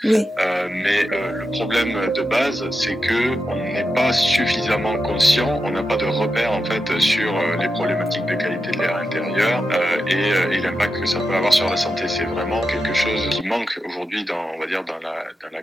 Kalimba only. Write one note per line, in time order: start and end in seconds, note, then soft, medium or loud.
0.15 1.07 D#5 loud
1.11 1.57 D5 medium
2.07 3.48 C5 loud
3.52 3.75 D5 medium
3.75 3.98 D#5 medium
4.00 4.92 F5 loud
4.95 5.40 D5 medium
5.92 7.32 C5 loud
7.36 7.59 D5 medium
7.59 7.82 F5 medium
7.83 8.75 D#5 loud
8.79 9.25 D5 medium
9.76 11.16 C5 loud
11.20 11.43 D5 medium
11.43 11.66 D#5 medium
11.68 12.60 F5 loud
12.63 13.08 D5 medium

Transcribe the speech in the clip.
Oui. Euh, mais le, le problème de base, c'est que on n'est pas suffisamment conscient, on n'a pas de repère en fait sur euh, les problématiques de qualité de l'air intérieur euh, et, euh, et l'impact que ça peut avoir sur la santé. C'est vraiment quelque chose qui manque aujourd'hui dans, on va dire, dans la, dans la